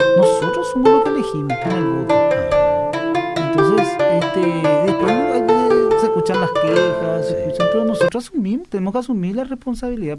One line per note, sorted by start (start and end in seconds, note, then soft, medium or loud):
0.00 1.60 A2 soft
0.00 1.61 E3 soft
0.00 1.63 C4 soft
0.00 0.21 C5 medium
0.22 0.41 A4 medium
0.42 0.83 B4 medium
0.85 1.05 A4 medium
1.05 1.46 G4 medium
1.50 1.70 F4 medium
1.61 4.99 C3 medium
1.61 4.99 E3 soft
1.67 5.02 A3 soft
1.67 2.09 E4 medium
2.09 2.30 D4 medium
2.31 2.52 C4 medium
2.51 2.92 D4 medium
2.93 3.14 E4 medium
3.15 3.36 F4 medium
3.36 3.57 E4 loud
3.58 3.79 G4 medium
3.78 3.99 F4 medium
3.99 4.21 D4 medium
4.21 4.43 E4 medium
4.43 4.64 C4 medium
4.64 4.85 D4 medium
4.88 5.08 E4 medium
4.99 6.66 A2 medium
4.99 6.69 F3 soft
5.06 6.71 A3 soft
5.06 5.48 F4 medium
5.49 5.70 A4 medium
5.70 5.90 G4 medium
5.91 6.31 A4 medium
6.34 6.55 B4 medium
6.55 6.76 D5 medium
6.67 8.09 A2 medium
6.67 8.09 F3 soft
6.73 8.09 A3 soft
6.73 7.57 C5 loud
7.60 8.00 D5 medium
8.01 8.09 C5 medium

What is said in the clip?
Nosotros somos los que elegimos con el voto. Ah. Entonces, este, después se escuchan las quejas, se escuchan, pero nosotros asumimos, tenemos que asumir la responsabilidad.